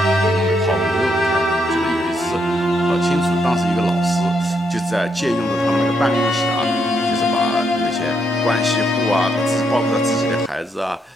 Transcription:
Already playing: G2 G4 E5 A#5
0.23 A4
0.70 E2 G4 E5 A#5
1.68 E4
2.17 F2 F4 F5 A5
5.20 A#2 C#4 C#5
6.14 F#4 F#5
6.61 A2 C4 F4 F5
7.99 A#2 D#4 D#5
9.37 A#3 C#4 C#5

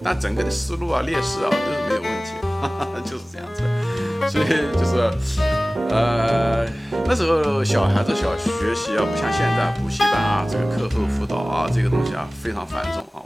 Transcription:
0.11 C2, open hi-hat
0.36 A3 D4 G4 B4
0.50 closed hi-hat
0.88 open hi-hat
1.12 B1 G3 G4
1.27 E2, open hi-hat
1.50 C4 D4 F#4 B4 D5, snare, ride
1.90 C4 C5
2.03 A3 A4, open hi-hat
2.42 F2 G3 G4, open hi-hat
2.81 closed hi-hat
3.05 snare, open hi-hat
3.19 closed hi-hat
3.34 F3 F4
3.46 G#3 G#4
3.58 A#2, ride
3.82 A#3 A#4, ride
3.96 G2, hi-hat pedal, ride
4.21 C#4 C#5, ride
4.34 G#2 F3 A#3 C4 D#4 G#4 C5, ride
4.48 F2 A3 A4
4.61 D#2 A#3 A#4
4.73 F2 G3 C4 F4 A#4, ride
5.12 C2, ride
5.37 D#4 D#5, kick, crash
5.51 G#1, hi-hat pedal
5.75 G3 C4 F4 A#4, muted upright bass stroke
5.90 A#1, ride
6.28 C2 F3 A#3 D#4 G#4, hi-hat pedal, ride
6.53 ride
6.67 C#2, ride
6.92 G3 C4 F4 A#4, snare
7.05 D#2, ride
7.44 G#2, hi-hat pedal, ride
7.69 G3 C4 F4 A#4
7.83 G2
7.96 snare
8.08 G#3 G#4, muted upright bass stroke, snare
8.21 F2, kick, crash
8.46 A#3 A#4, snare, ride
8.60 E2, hi-hat pedal
8.85 C#4 C#5, muted upright bass stroke, ride
8.97 D#2 F3 G#3 A#3 D#4 D#5, ride
9.23 G4 G5
9.37 A#1, ride
9.50 snare
9.63 snare
9.75 C2, ride
10.00 G#4 G#5
10.13 G#1 F3 A#3 D#4 G#4, hi-hat pedal, ride
10.39 ride
10.51 A#1 G#3 C#4 G4 C5, ride
10.77 snare
10.90 C#2, hi-hat pedal, ride
11.16 ride
11.29 C2 F3 A#3 D#4 G#4, ride
11.67 B1, ride
11.92 D#3 G#3 C#4 F#4, kick
12.06 C#2, hi-hat pedal, ride
12.31 ride
12.45 D#2, ride
12.70 D#4 D#5, kick, ride
12.83 E2 E4 E5, ride

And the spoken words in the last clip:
但整个的思路啊、列式啊都是没有问题啊， 就是这样子的。所以就是。呃，那时候小孩子小学习啊，不像现在补习班啊，这个课后辅导啊，这个东西啊非常繁重啊。